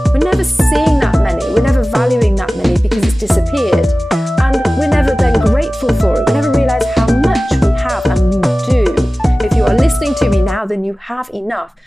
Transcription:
0.00 0.17 B2 loud
0.00 0.29 D5 loud
0.05 kick loud
0.05 shaker medium
0.21 cross-stick loud
0.21 shaker medium
0.32 0.57 B1 medium
0.32 cross-stick loud
0.32 open hi-hat medium
0.32 shaker medium
0.49 shaker medium
0.59 0.84 B1 loud
0.59 1.16 A5 loud
0.59 kick loud
0.59 shaker medium
0.75 cross-stick loud
0.75 shaker medium
0.86 1.01 B1 loud
0.86 kick loud
0.86 open hi-hat medium
0.86 shaker loud
1.02 1.12 A1 medium
1.02 cross-stick loud
1.02 shaker soft
1.14 1.52 B1 loud
1.14 1.41 E5 loud
1.14 kick loud
1.14 shaker medium
1.30 shaker medium
1.41 1.92 D5 medium
1.41 open hi-hat medium
1.41 shaker medium
1.56 1.91 B1 medium
1.56 cross-stick loud
1.56 shaker soft
1.67 kick loud
1.67 shaker medium
1.83 shaker soft
1.95 2.23 B2 loud
1.95 2.45 B4 medium
1.95 open hi-hat medium
1.95 shaker loud
2.10 shaker medium
2.21 2.60 B1 loud
2.21 kick loud
2.21 shaker medium
2.37 shaker medium
2.49 cross-stick loud
2.49 open hi-hat medium
2.49 shaker medium
2.64 2.75 B1 medium
2.64 snare medium
2.64 shaker medium
2.76 kick loud
2.76 shaker medium
2.91 cross-stick loud
2.91 snare medium
2.91 shaker medium
3.03 kick loud
3.03 snare medium
3.03 open hi-hat medium
3.03 shaker loud
3.19 shaker medium
3.30 3.68 E2 loud
3.30 3.59 E5 loud
3.30 kick loud
3.30 shaker medium
3.46 shaker medium
3.57 4.13 D5 loud
3.57 open hi-hat medium
3.57 shaker medium
3.73 4.07 E2 loud
3.73 cross-stick loud
3.73 shaker soft
3.84 kick loud
3.84 shaker loud
4.00 shaker soft
4.11 4.49 E3 loud
4.11 4.40 E5 loud
4.11 open hi-hat medium
4.11 shaker loud
4.26 shaker medium
4.38 4.92 G5 loud
4.38 kick loud
4.38 shaker medium
4.53 cross-stick loud
4.53 shaker medium
4.65 4.89 E2 medium
4.65 cross-stick loud
4.65 open hi-hat medium
4.65 shaker medium
4.81 shaker medium
4.92 5.16 E2 medium
4.92 5.42 G5 loud
4.92 kick loud
4.92 shaker medium
5.07 cross-stick loud
5.07 shaker medium
5.19 5.33 E2 medium
5.19 kick loud
5.19 open hi-hat medium
5.19 shaker medium
5.35 5.48 D2 medium
5.35 cross-stick loud
5.35 shaker soft
5.41 5.48 E5 medium
5.46 5.84 A1 loud
5.46 6.02 D5 loud
5.46 kick loud
5.46 shaker medium
5.62 shaker medium
5.73 open hi-hat medium
5.73 shaker medium
5.89 6.23 A1 medium
5.89 cross-stick loud
5.89 shaker soft
6.00 6.43 E5 loud
6.00 kick loud
6.00 shaker medium
6.16 shaker soft
6.27 6.51 A2 loud
6.27 open hi-hat medium
6.27 shaker loud
6.43 7.11 E5 loud
6.43 shaker medium
6.54 6.92 B1 loud
6.54 shaker medium
6.69 shaker medium
6.81 cross-stick loud
6.81 open hi-hat medium
6.81 shaker medium
6.97 7.07 B1 medium
6.97 snare medium
6.97 shaker medium
7.08 7.22 A1 loud
7.08 7.64 G5 loud
7.08 shaker medium
7.24 7.34 A1 medium
7.24 cross-stick loud
7.24 shaker medium
7.35 snare medium
7.35 open hi-hat medium
7.35 shaker loud
7.51 7.61 C2 medium
7.51 shaker soft
7.62 8.00 B1 loud
7.62 7.92 E5 loud
7.62 kick loud
7.62 shaker medium
7.78 shaker medium
7.89 8.44 D5 medium
7.89 open hi-hat medium
7.89 shaker medium
8.05 8.39 B1 medium
8.05 cross-stick loud
8.05 shaker soft
8.16 kick loud
8.16 shaker medium
8.32 shaker soft
8.43 8.81 B2 loud
8.43 8.94 D5 medium
8.43 open hi-hat medium
8.43 shaker loud
8.59 shaker medium
8.70 kick loud
8.70 shaker medium
8.86 cross-stick loud
8.86 shaker medium
8.97 9.22 B1 medium
8.97 cross-stick loud
8.97 open hi-hat medium
8.97 shaker medium
9.14 shaker medium
9.20 9.27 A5 medium
9.24 9.49 B1 medium
9.24 9.81 F#5 loud
9.24 kick loud
9.24 shaker medium
9.40 cross-stick loud
9.40 shaker medium
9.51 9.65 B1 medium
9.51 kick loud
9.51 open hi-hat medium
9.51 shaker loud
9.67 9.77 A1 medium
9.67 cross-stick loud
9.67 shaker medium
9.78 10.17 B1 loud
9.78 10.08 E5 loud
9.78 kick loud
9.78 shaker medium
9.94 shaker medium
10.05 10.59 D5 medium
10.05 open hi-hat medium
10.05 shaker medium
10.21 10.56 B1 medium
10.21 cross-stick loud
10.21 shaker soft
10.32 kick loud
10.32 shaker medium
10.48 shaker soft

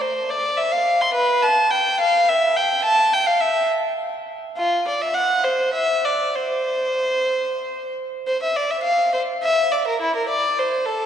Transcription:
0.01 0.29 C5 medium
0.30 0.57 D5 medium
0.57 0.71 E5 medium
0.72 1.00 F5 medium
1.01 1.14 C6 medium
1.14 1.42 B4 medium
1.42 1.71 A5 medium
1.70 1.99 G5 medium
2.00 2.28 F5 medium
2.29 2.56 E5 medium
2.56 2.84 G5 medium
2.84 3.11 A5 medium
3.13 3.27 G5 medium
3.26 3.40 F5 medium
3.40 3.68 E5 medium
4.57 4.86 F4 medium
4.88 5.01 D5 medium
5.01 5.15 E5 medium
5.14 5.44 F#5 medium
5.44 5.74 C5 medium
5.73 6.04 E5 medium
6.05 6.36 D5 medium
6.35 7.94 C5 medium
8.27 8.41 C5 medium
8.43 8.57 E5 medium
8.56 8.71 D5 medium
8.71 8.85 E5 medium
8.83 9.13 F5 medium
9.14 9.22 C5 medium
9.43 9.72 E5 medium
9.72 9.86 D5 medium
9.87 10.01 A#4 medium
10.01 10.15 E4 medium
10.16 10.30 A#4 medium
10.29 10.57 D5 medium
10.59 10.87 C5 medium
10.86 11.05 A4 medium

